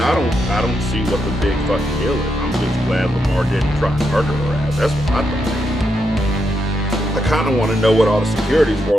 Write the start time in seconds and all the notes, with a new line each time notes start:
Already playing: E2 E3 E4
0.14 floor tom
0.32 B0 B1 B2, kick, crash
1.05 snare, open hi-hat
1.42 D1 D2 D3, kick
1.79 open hi-hat
2.52 B0 B1 B2, snare, open hi-hat
3.25 kick, open hi-hat
3.61 D1 D2 D3, kick
3.98 snare, open hi-hat
4.71 open hi-hat
5.07 B0 B1 B2, kick
5.44 snare, open hi-hat
5.65 snare
5.80 A1 A2 A3, kick
6.17 G1 G2 G3, kick, open hi-hat
6.90 snare, open hi-hat
7.27 A1 A2 A3, kick
7.63 open hi-hat
8.36 G1 G2 G3, snare, open hi-hat
8.57 snare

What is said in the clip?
I don't, I don't see what the big fucking deal is. I'm just glad Lamar didn't try and murder her ass. That's what I thought had happened. I kind of want to know what all the securities were.